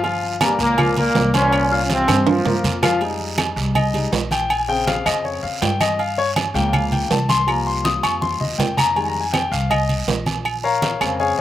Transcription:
Already playing: G1
0.03 F3 F4 F5, high conga, low agogo, long guiro
0.23 high conga
0.41 G2 G3 A#3 A#4 A#5, high conga, low timbale, low agogo, short guiro, claves
0.59 C#2 A#2 A#3, high conga, short guiro
0.78 F3 F4 F5, high conga, low conga, low agogo, long guiro, claves
0.97 A#2 A#3 A#4 A#5, high conga, low conga, low agogo
1.15 C2, high conga, low timbale, short guiro
1.34 A#2 C#4 C5 C6, high conga, low agogo, short guiro
1.52 high conga, low agogo, long guiro, claves
1.71 F4 F5 F6, high conga
1.84 C#4
1.90 C3 C4, high conga, low timbale, low agogo, short guiro
2.08 G2 C4 C5 C6, high conga, high timbale, low agogo, short guiro, claves
2.27 F3 F4, high conga, high timbale, long guiro
2.45 G2 A#3 A#4 A#5, low conga, low timbale
2.64 F2, low conga, low agogo, short guiro
2.82 F3 F4 F5, low conga, low timbale, low agogo, short guiro, claves
3.01 G3 G#3 D#4, high conga, low agogo, long guiro
3.20 high conga
3.38 high conga, low timbale, low agogo, short guiro, claves
3.56 C2, high conga, short guiro
3.75 D#5, high conga, low conga, low agogo, long guiro, claves
3.94 G3 G#3 D#4, high conga, low conga, low agogo
4.12 A#1, high conga, low timbale, short guiro
4.31 G5, high conga, low agogo, short guiro
4.50 G#5, high conga, low agogo, long guiro, claves
4.68 C#3 C4 G#4 G5, high conga
4.87 F5, high conga, low timbale, low agogo, short guiro
5.06 F2 D#5, high conga, low agogo, short guiro, claves
5.25 C#5, high conga, long guiro
5.43 F2 F5, high conga
5.62 G2 G5, high conga, low timbale, low agogo, short guiro
5.81 D#5, high conga, low agogo, short guiro, claves
5.99 F5, high conga, low agogo, long guiro
6.17 C#5, high conga
6.36 high conga, low timbale, low agogo, short guiro, claves
6.54 C#2 C#3 F3 A#3 G5, high conga, short guiro
6.73 F5, high conga, low conga, low agogo, long guiro, claves
6.92 G5, high conga, low conga, low agogo
7.10 C2 A5, high conga, low timbale, short guiro
7.29 C6, high conga, low agogo, short guiro
7.47 F3 G3 A#3 A#5, high conga, low agogo, long guiro, claves
7.67 C6, high conga
7.85 D#6, high conga, low timbale, low agogo, short guiro
8.03 F2 C#6, high conga, low agogo, short guiro, claves
8.22 C6, high conga, long guiro
8.40 D#2 D#5, low conga
8.58 F2 G5, low conga, low timbale, low agogo, short guiro
8.77 A#5, low conga, low agogo, short guiro, claves
8.95 D#3 G3 G#3 G#5, high conga, low agogo, long guiro
9.08 A#5
9.15 high conga
9.20 G#5
9.33 G5, high conga, low timbale, low agogo, short guiro, claves
9.52 C2 F5, high conga, short guiro
9.70 D#5, high conga, low conga, low agogo, long guiro, claves
9.89 high conga, low conga, low agogo
10.08 A#1, high conga, low timbale, short guiro
10.26 high conga, low agogo, short guiro
10.45 high conga, low agogo, long guiro, claves
10.63 A#4 C#5 F5 A#5, high conga
10.82 high conga, low timbale, low agogo, short guiro
11.00 F2 C#3 G#3 C4, high conga, low agogo, short guiro, claves
11.20 G#4 C#5 F5 G#5, high conga, long guiro

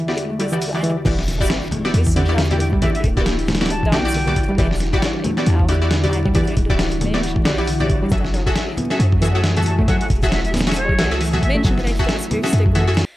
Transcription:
Already playing: E2 D3 G3 E5
0.08 B3 E4 F#4 G4 D5, snare
0.18 closed hi-hat
0.30 A3
0.39 G3 E4 F#4 G4 D5, closed hi-hat
0.52 E3 E4 F#4 G4 D5
0.62 open hi-hat
0.74 E3 E4 F#4 G4 D5
0.83 E3, closed hi-hat
1.05 E1 E3 G3 D4 E4 F#4 G4 D5, kick, closed hi-hat, crash, impact, high conga
1.19 snare
1.28 snare, closed hi-hat
1.40 E4 F#4 G4 D5, kick, high conga
1.50 snare, closed hi-hat
1.71 A3, closed hi-hat, high conga, low conga
1.84 B3 E4 F#4 G4 D5, snare
1.94 E2, closed hi-hat
2.07 E3, kick
2.16 D3 E4 F#4 G4 D5, closed hi-hat, high conga
2.29 E4 F#4 G4 D5
2.38 D3, snare, closed hi-hat
2.51 E4 F#4 G4 D5 G5, closed hi-hat, high conga, low conga
2.60 G5, closed hi-hat
2.73 G3, kick
2.82 E3 E4 F#4 G4 D5 E5, kick, closed hi-hat, high conga
2.95 E5, closed hi-hat
3.04 D1, kick, closed hi-hat
3.17 E4 F#4 G4 D5, kick, high conga
3.26 snare, closed hi-hat
3.39 closed hi-hat
3.48 A3, snare, closed hi-hat, high conga, low conga
3.55 snare, closed hi-hat
3.61 B3 E4 F#4 G4 D5, snare, closed hi-hat
3.66 snare, closed hi-hat
3.70 A5, closed hi-hat
3.83 E3, kick
3.92 B1 D3 E4 F#4 G4 D5 G5, snare, closed hi-hat, high conga
4.05 E4 F#4 G4 D5
4.14 D3, open hi-hat
4.27 E4 F#4 G4 D5, high conga, low conga
4.36 E1, kick, closed hi-hat
4.49 G3
4.58 E1 E3 E4 F#4 G4 D5, kick, closed hi-hat, high conga
4.71 snare
4.80 snare, closed hi-hat
4.93 E4 F#4 G4 D5, kick, high conga
5.02 snare, closed hi-hat
5.24 A3, closed hi-hat, high conga, low conga
5.37 B3 E4 F#4 G4 D5, snare
5.46 E2, closed hi-hat
5.59 E3, kick
5.68 D3 E4 F#4 G4 D5, closed hi-hat, high conga
5.81 E4 F#4 G4 D5
5.91 D3, snare, closed hi-hat
6.03 E4 F#4 G4 D5, closed hi-hat, high conga, low conga
6.13 closed hi-hat
6.26 G3, kick
6.35 E3 E4 F#4 G4 D5, kick, closed hi-hat, high conga
6.47 closed hi-hat
6.57 D1, kick, closed hi-hat
6.70 E4 F#4 G4 D5, kick, high conga
6.79 snare, closed hi-hat
6.92 closed hi-hat
7.01 A3, closed hi-hat, high conga, low conga
7.14 B3 E4 F#4 G4 D5, snare
7.23 closed hi-hat
7.36 E3, kick
7.45 B1 D3 E4 F#4 G4 D5, snare, closed hi-hat, high conga
7.58 E4 F#4 G4 D5
7.67 D3, open hi-hat
7.80 E4 F#4 G4 D5, high conga, low conga
7.90 E1, kick, closed hi-hat
8.02 G3
8.12 F#1 F#3 A3 F#4 G#4 A4 E5 G#5, kick, closed hi-hat, high conga
8.25 snare
8.34 snare, closed hi-hat
8.46 F#4 G#4 A4 E5, kick, high conga
8.56 snare, closed hi-hat
8.77 B3, closed hi-hat, high conga, low conga
8.90 C#4 F#4 G#4 A4 E5, snare
9.00 F#2, closed hi-hat
9.12 F#3, kick
9.21 E3 F#4 G#4 A4 E5, closed hi-hat, high conga
9.34 F#4 G#4 A4 E5
9.44 E3, snare, closed hi-hat
9.56 F#4 G#4 A4 E5 A5, closed hi-hat, high conga, low conga
9.66 A5, closed hi-hat
9.79 A3, kick
9.88 F#3 F#4 G#4 A4 E5 F#5, kick, closed hi-hat, high conga
10.01 F#5, closed hi-hat
10.10 E1, kick, closed hi-hat
10.23 F#4 G#4 A4 E5, kick, high conga
10.32 E5, snare, closed hi-hat
10.45 E5, closed hi-hat
10.54 B3, snare, closed hi-hat, high conga, low conga
10.61 snare, closed hi-hat
10.67 C#4 F#4 G#4 A4 E5, snare, closed hi-hat
10.72 snare, closed hi-hat
10.76 C#5, closed hi-hat
10.89 F#3, kick
10.98 C#2 E3 F#4 G#4 A4 E5, snare, closed hi-hat, high conga
11.11 F#4 G#4 A4 E5
11.20 E3, open hi-hat
11.33 F#4 G#4 A4 E5, high conga, low conga
11.43 F#1 E5, kick, closed hi-hat
11.55 A3 E5
11.64 F#1 F#3 F#4 G#4 A4 E5, kick, closed hi-hat, high conga
11.78 snare
11.87 snare, closed hi-hat
11.99 F#4 G#4 A4 E5, kick, high conga
12.09 snare, closed hi-hat
12.31 B3, closed hi-hat, high conga, low conga
12.43 C#4 F#4 G#4 A4 E5, snare
12.53 F#2, closed hi-hat
12.66 F#3, kick
12.75 E3 F#4 G#4 A4 E5, closed hi-hat, high conga
12.87 F#4 G#4 A4 E5
12.97 E3, snare, closed hi-hat

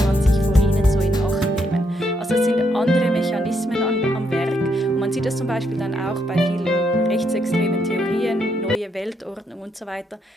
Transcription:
Already playing: B1 D3 G3 A3 D4 G4 A4
0.14 shaker
0.26 A1 G4, kick, shaker
0.42 shaker
0.55 G1 G3, kick, shaker
0.72 shaker
0.84 G1 A4, kick, shaker
1.00 shaker
1.13 D4, snare, shaker
1.29 shaker
1.41 G4, mid tom, shaker
1.57 floor tom, shaker
1.71 F3
2.00 F4 A4
2.29 A3 B4
2.59 C4
2.87 F3 C5
3.16 F4
3.45 A3
3.73 A4
4.03 C3 G4
4.32 E4 G4
4.61 G3
4.89 C4
5.19 C3
5.47 E4
5.77 G3
6.06 C5
6.34 F3 D5
6.64 F4 C5
6.93 A3
7.22 C4
7.51 F3 A4
7.80 F4
7.90 A4
7.99 G4
8.10 A3
8.39 A4
8.68 A2 C5

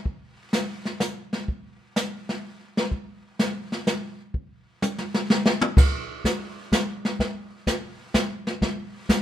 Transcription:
0.05 brush sweep, kick
0.53 snare, hi-hat pedal
0.85 snare
1.00 snare, hi-hat pedal
1.33 snare
1.48 brush sweep, kick
1.96 snare, hi-hat pedal
2.29 snare
2.77 snare
2.91 brush sweep, kick
3.39 snare, hi-hat pedal
3.72 snare
3.87 snare, hi-hat pedal
4.34 brush sweep, kick
4.82 hi-hat pedal, high tom
4.98 snare
5.14 snare
5.30 snare
5.46 snare
5.61 mid tom
5.77 brush sweep, kick, snare, crash
6.25 kick, snare, hi-hat pedal
6.72 kick, snare, hi-hat pedal
7.05 snare
7.19 brush sweep, kick, snare
7.67 kick, snare, hi-hat pedal
8.14 kick, snare, hi-hat pedal
8.47 snare
8.62 brush sweep, kick, snare
9.09 kick, snare, hi-hat pedal

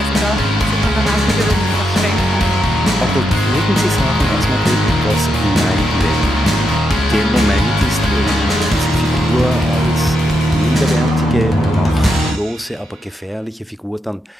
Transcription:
Already playing: C#2 C#3 G#3 C#4
0.15 C#2 C#3 G#3 C#4, snare, crash
0.37 G#1 C#3 G#3 C#4, kick, crash
0.60 G#1 C#3 G#3 C#4, kick, crash
0.82 C#2 C#3 G#3 C#4, kick, crash
1.05 C#2 C#3 G#3 C#4, snare
1.17 snare
1.28 G#1 C#3 G#3 C#4, snare
1.39 snare
1.49 F#1 F#2 C#3 F#3, kick, crash
1.73 F#1 F#2 C#3 F#3, crash
1.95 F#1 F#2 C#3 F#3, snare, crash
2.17 F#1 F#2 C#3 F#3, kick, crash
2.39 F#1 F#2 C#3 F#3, kick, crash
2.62 D#1 F#2 C#3 F#3, kick, crash
2.85 A#1 F#2 C#3 F#3, snare, crash
3.06 F#1 F#2 C#3 F#3, crash
3.30 G#1 G#2 D#3 G#3, kick, crash
3.53 G#1 G#2 D#3 G#3, crash
3.76 G#1 G#2 D#3 G#3, snare, crash
3.97 D#1 G#2 D#3 G#3, kick, crash
4.20 D#1 G#2 D#3 G#3, kick, crash
4.42 G#1 G#2 D#3 G#3, kick, crash
4.64 G#1 G#2 D#3, snare, crash
4.69 G#3
4.88 D#1 D#2 A#2 D#3, kick, crash
5.09 D#1 D#2 A#2 D#3, crash
5.32 D#1 D#2 A#2 D#3, crash
5.53 D#1 D#2 A#2 D#3, snare, crash
5.77 D#1 D#2 A#2 D#3, kick, crash
6.00 D#1 D#2 A#2 D#3, kick, crash
6.12 snare
6.22 C#2 D#2 A#2 D#3, kick, crash
6.44 G#1 D#2 A#2 D#3, snare, crash
6.67 D#1 D#2 A#2 D#3, crash
6.89 C#2 C#3 G#3 C#4, kick, crash
7.12 C#2 C#3 G#3 C#4, crash
7.35 C#2 C#3 G#3 C#4, snare, crash
7.57 G#1 C#3 G#3 C#4, kick, crash
7.80 G#1 C#3 G#3 C#4, kick, crash
7.93 snare
8.03 C#2 C#3 G#3 C#4, kick, crash
8.26 C#2 C#3 G#3 C#4, snare
8.47 F1 C#3 G#3 C#4, snare
8.60 snare
8.71 D#1 D#2 A#2 D#3, kick, crash
8.93 kick, crash
9.05 crash
9.17 kick, crash
9.28 crash
9.39 kick, crash
9.51 crash
9.62 kick, crash
9.73 crash
9.85 kick, crash
9.96 crash
10.07 kick, crash
10.19 crash
10.30 kick, crash
10.41 crash
10.52 kick, crash
10.63 crash
10.75 snare
10.86 snare
10.97 high tom
11.08 high tom
11.19 high tom
11.31 mid tom
11.41 mid tom
11.52 mid tom
11.64 mid tom
11.74 mid tom
11.85 floor tom
11.97 floor tom
12.04 D#1 D#2 A#2, kick, snare, crash
12.09 D#3

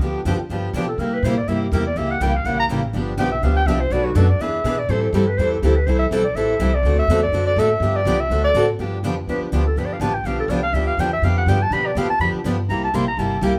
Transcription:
0.00 D2 D3 F3 B3 D4 G4
0.25 F2 D3 F3 B3 D4 G4
0.38 muted upright bass stroke
0.50 G2 D3 F3 B3 D4 G4
0.73 B2 D3 F3 B3 D4 G4
0.89 A4
0.98 C3 G3 A#3 E4 G4 A#4
1.13 B4
1.23 A#2 C3 G3 A#3 E4 G4 C5
1.37 D5
1.48 G2 C3 G3 A#3 E4 G4 E5
1.62 G4
1.72 E2 C3 G3 A#3 E4 G4 A#4
1.87 D5
1.96 C#2 C#3 E3 G3 A#3 C#4 E4 G4 E5
2.11 F#5
2.20 C2 C#3 E3 G3 A#3 C#4 E4 G4 G5
2.36 F5
2.45 A#1 C#3 E3 G3 A#3 C#4 E4 G4 F#5
2.60 A#5
2.69 A1 C#3 E3 G3 A#3 C#4 E4 G4
2.93 G1 D3 F3 B3 D4 G4
3.18 B1 D3 F3 B3 D4 G4 G5
3.32 E5
3.42 D2 D3 F3 B3 D4 G4 F5
3.56 G5
3.66 C2 D3 F3 B3 D4 G4 E5
3.80 C5
3.90 B1 B2 F#3 A3 D4 F#4 B4 D5
4.06 F#4
4.15 F#2 B2 F#3 A3 D4 F#4 A4 B4
4.29 D5
4.39 E2 E3 B3 D4 G#4 B4 E5
4.64 B2 E3 B3 D4 G#4 B4
4.79 D5
4.89 A2 E3 G3 C4 E4 A4 C5
5.02 E4
5.13 G2 E3 G3 C4 E4 G4 A4
5.27 B4
5.37 E2 E3 G3 C4 E4 A4 C5
5.52 E4
5.62 D2 E3 G3 C4 E4 G4 A4
5.76 B4
5.86 C2 E3 G3 C4 E4 A4 C5
5.99 E5
6.11 B1 E3 G3 C4 E4 A4
6.24 D5
6.35 A1 E3 G3 C4 E4 A4 E5
6.60 C2 E3 G3 C4 E4 A4
6.74 D5
6.83 D2 D3 A3 C4 F#4 A4
6.99 E5
7.08 E2 D3 A3 C4 F#4 A4
7.23 D5
7.32 F#2 D3 A3 C4 F#4 A4
7.47 D5
7.56 A2 D3 A3 C4 F#4 E5
7.60 A4
7.80 G2 D3 F3 B3 D4 G4
7.96 D5
8.05 C2 D3 F3 B3 D4 G4
8.20 E5
8.30 D2 D3 A3 C4 F#4 A4
8.44 D5
8.54 A2 D3 A3 C4 F#4 A4
8.79 G2 D3 F3 B3 D4 G4
9.03 F2 D3 F3 B3 D4 G4
9.27 E2 D3 F3 B3 D4 G4 B4
9.41 D4, muted upright bass stroke
9.52 D2 D3 F3 B3 D4 F4 G4
9.67 A4
9.76 G1 D3 F3 B3 D4 G4 B4
9.86 D5
9.93 F5
10.00 A1 D3 F3 B3 D4 G4 A5
10.14 G5
10.24 B1 D3 F3 B3 D4 G4 F5
10.40 A4
10.48 C2 D3 F3 B3 D4 G4 D5
10.63 F5
10.73 D2 D3 F3 B3 D4 G4 E5
10.87 F5
10.97 E2 D3 F3 B3 D4 G4 G5
11.13 E5
11.22 F2 D3 F3 B3 D4 G4 F5
11.38 F#5
11.46 G2 D3 F3 B3 D4 G4 G5
11.62 A5
11.71 B2 D3 F3 B3 D4 G4 B5
11.87 D5
11.95 E2 D3 F3 B3 D4 G4 F5
12.10 A5, muted upright bass stroke
12.19 F2 D3 F3 B3 D4 G4 B5
12.33 muted upright bass stroke
12.44 G2 D3 F3 B3 D4 G4
12.69 C2 C3 G3 A#3 E4 G4 A#5
12.84 A5
12.94 A#1 C3 G3 A#3 E4 G4 C6
13.08 A#5
13.17 G1 C3 G3 A#3 E4 G4 A5
13.41 C2 C3 G3 A#3 E4 G4

